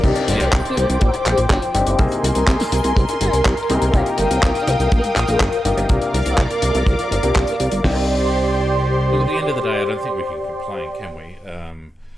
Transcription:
<<
  \new Staff \with { instrumentName = "Analog synth pad" } { \time 4/4 \key c \minor \tempo 4 = 123 << { <g'' d'''>1 | <aes'' c'''>1 | <f'' g'' ees'''>1 | <d'' f'' d'''>1 |
<g' c'' d'' c'''>1~ | <g' c'' d'' c'''>1 | } \\ { c''1 | bes'1~ | bes'1 | bes'1 |
r1 | r1 | } >> }
  \new Staff \with { instrumentName = "Grand piano" } { \time 4/4 \key c \minor <c c' d' ees' g'>2.~ <c c' d' ees' g'>8 <c c' d' ees' g'>8 | <c bes c' ees' aes'>2.~ <c bes c' ees' aes'>8 <c bes c' ees' aes'>8 | <c bes ees' f' g'>2.~ <c bes ees' f' g'>8 <c bes ees' f' g'>8 | <c bes d' f' bes'>2~ <c bes d' f' bes'>8. <c bes d' f' bes'>8 r8. |
<c' d' ees' g'>1~ | <c' d' ees' g'>1 | }
  \new Staff \with { instrumentName = "Analog synth bass" } { \clef bass \time 4/4 \key c \minor c,16 r16 g,,16 c,16 c,16 r16 c,16 c,16 bes,,16 r16 bes,,16 bes,,16 g,,16 r16 g,,16 g,,16 | c,16 r16 c,16 c,16 c,16 r16 c,16 c,16 c,16 r16 g,,16 c,16 c,16 r16 c,16 c,16 | c,16 r16 g,,16 c,16 c,16 r16 c,16 c,16 bes,,16 r16 bes,,16 bes,,16 g,,16 r16 g,,16 g,,16 | c,16 r16 c,16 c,16 c,16 r16 c,16 c,16 c,16 r16 g,,16 c,16 c,16 r16 c,16 g,,16 |
c,2. r4 | r1 | }
  \new DrumStaff \with { instrumentName = "Drums" } \drummode { \time 4/4 <cymc hh bd>16 hh16 hh16 hh16 <hc hh bd>16 hh16 hh16 hh16 <hh bd>16 hh16 <hc hh>16 hh16 <hc hh bd>16 hh16 hh16 hh16 | <hh bd>16 hh16 hh16 hh16 <hc hh bd>16 hh16 hh16 hh16 <hh bd>16 hh16 hh16 hh16 <hc hh bd>16 hh16 hh16 hh16 | <hh bd>16 hh16 hh16 hh16 <hc hh bd>16 hh16 hh16 hh16 <hh bd>16 hh16 <hc hh>16 hh16 <hc hh bd>16 hh16 hh16 hh16 | <hh bd>16 hh16 hh16 hh16 <hc hh bd>16 hh16 hh16 hh16 <hh bd>16 hh16 hh16 hh16 <hc hh bd>16 hh16 hh16 hh16 |
<hho bd sn>4 r4 r4 r4 | r4 r4 r4 r4 | }
>>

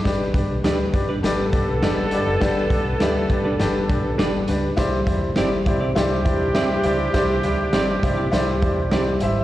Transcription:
<<
  \new Staff \with { instrumentName = "Upright piano" } { \time 4/4 \key g \major \tempo 4 = 102 << { d'''16 r2. r8. | r1 | r1 | r1 | } \\ { <d' g' b' d''>8 <d' g' b' d''>8 <d' g' b' d''>8 <d' g' b' d''>8 <d' g' b' d''>8 <d' g' b' d''>8 <d' g' b' d''>8 <d' g' b' d''>8 | <d' g' b' d''>8 <d' g' b' d''>8 <d' g' b' e''>8 <d' g' b' d''>8 <d' g' b' d''>8 <d' g' b' d''>8 <d' g' b' d''>8 <d' g' b' d''>8 | <e' g' c'' d''>8 <e' g' c'' d''>8 <e' g' c'' d''>8 <e' g' c'' d''>8 <e' g' c'' d''>8 <e' g' c'' d''>8 <e' g' c'' e''>8 <e' g' c'' d''>8 | <e' g' c'' d''>8 <e' g' c'' e''>8 <e' g' c'' d''>8 <e' g' c'' d''>8 <e' g' c'' d''>8 <e' g' c'' d''>8 <e' g' c'' d''>8 <e' g' c'' e''>8 | } >> }
  \new Staff \with { instrumentName = "Clean electric guitar" } { \time 4/4 \key g \major r4 <d' g' b' d''>16 r8 <d' g' b' d''>16 r4 <d' g' b' d''>16 r8. | r4 <d' g' b' d''>16 r8 <d' g' b' d''>16 r4 <d' g' b' d''>16 r8. | r4 <c' e' g' d''>16 r8 <c' e' g' d''>16 r4 <c' e' g' d''>16 r8. | r4 <c' e' g' d''>16 r8 <c' e' g' d''>16 r4 <c' e' g' d''>16 r8. | }
  \new Staff \with { instrumentName = "Horn section" } { \time 4/4 \key g \major r2 <d b a'>2~ | <d b a'>2.~ <d b a'>8 r8 | r2 <e d' g'>2~ | <e d' g'>2.~ <e d' g'>8 r8 | }
  \new Staff \with { instrumentName = "Fingered electric bass" } { \clef bass \time 4/4 \key g \major g,,8 b,,8 d,8 g,8 g,,8 b,,8 g,,8. fis,,16 | r8 b,,8 d,8 g,8 g,,8 b,,8 g,,8 cis,8 | c,8 e,8 g,,8 c8 c,8 e,8 c,8 cis,8 | c,8 d,8 g,,8 c8 c,8 e,8 c,8 aes,,8 | }
  \new DrumStaff \with { instrumentName = "Drums" } \drummode { \time 4/4 <hh bd sn>8 <hh bd>8 <hh sn>8 <hh bd>8 <hh sn>8 <hh bd>8 <hh sn>8 hh8 | <hh bd sn>8 <hh bd>8 <hh sn>8 <hh bd>8 <hh sn>8 <hh bd>8 <hh sn>8 hh8 | <hh bd sn>8 <hh bd>8 <hh sn>8 <hh bd>8 <hh sn>8 <hh bd>8 <hh sn>8 hh8 | <hh bd sn>8 hh8 <hh sn>8 <hh bd>8 <hh sn>8 <hh bd>8 <hh sn>8 hh8 | }
>>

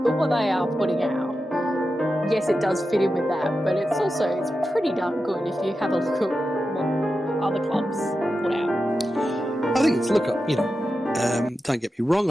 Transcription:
<<
  \new Staff \with { instrumentName = "Grand piano" } { \time 4/4 \key c \minor \tempo 4 = 63 << { c''16 d''16 c''16 ees''16 d''8 c''16 bes'16 c''16 ees''16 d''16 c''16 bes'16 c''16 d''16 ees''16 | f''16 ees''16 d''16 f''16 d''16 b'16 c''16 d''16 ees''16 c''16 bes'16 aes'16 g'16 aes'16 bes'16 c''16 | bes'16 g'16 f'8 g'8 a'8 bes'8 c''8 d''8 g'8 | } \\ { c'16 c'16 bes8 c'8 d'8 ees'8 f'8 g'8 c'8 | d'8 ees'8 f'4 ees'8 d'8 c'4 | d'16 ees'16 d'16 f'16 ees'8 d'16 c'16 d'16 f'16 ees'16 d'16 bes16 c'16 d'16 ees'16 | } >> }
  \new Staff \with { instrumentName = "Grand piano" } { \clef bass \time 4/4 \key c \minor ees8 d8 c8 f8 ees8 d8 c8 ees8 | d8 c8 b,8 d8 c8 d8 ees4 | g,8 a,8 bes,8 c8 bes,8 a,8 g,8 bes,8 | }
>>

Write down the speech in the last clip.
But what they are putting out, yes, it does fit in with that, but it's also it's pretty darn good if you have a look at what other clubs put out. I think it's look, at you know, um, don't get me wrong.